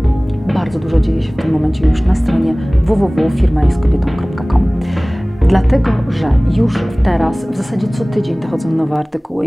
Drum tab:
CC |----------------|x---------------|----------------|----------------|
HH |x-xx--xxx-xx--xx|--xx--xxx-xx--xx|x-xx--oxx-xx--ox|x-xx--xxx-xx--ox|
CP |----------------|----------------|----------------|----x-------x---|
SD |----o-------o---|----o-------o---|----o-------o---|----o-------o---|
BD |o-------o-------|o-o-----o-----o-|o-o-----o-------|o-o-----o-----o-|

CC |----------------|
HH |----------------|
CP |----------------|
SD |----------------|
BD |----------------|